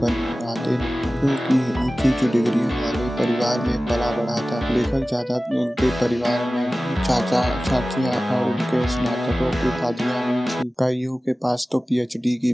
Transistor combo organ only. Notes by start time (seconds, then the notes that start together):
0.07 G#4 B4 C#5
0.56 G#4 B4 E5
1.03 G#4 B4 E5
1.50 G#4 B4 E5
1.98 F#4 A4 D5
2.45 F#4 A4 D5
2.92 F#4 A4 D5
3.41 F#4 A4 D5
3.87 F#4 A4 D5
4.38 F#4 A4 D5
5.77 G#4 B4 E5
6.25 G#4 B4 E5
6.72 G#4 B4 E5
7.20 G#4 B4 C#5
7.68 G#4 B4 E5
8.12 G#4 B4 E5
8.59 G#4 B4 E5
9.07 G#4 B4 E5
9.54 G#4 B4 E5
10.01 G#4 B4 E5
10.47 G#4 B4 E5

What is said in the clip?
बनाते नहीं क्योंकि ऊँची ऊँची डिग्रियों वाले परिवार में पला बढ़ा था। लेखक ज़्यादा उनके परिवार में चाचा, चाचियाँ और उनके स्नातकों की उपाधियाँ भी थी। कईयों के पास तो पीएचडी की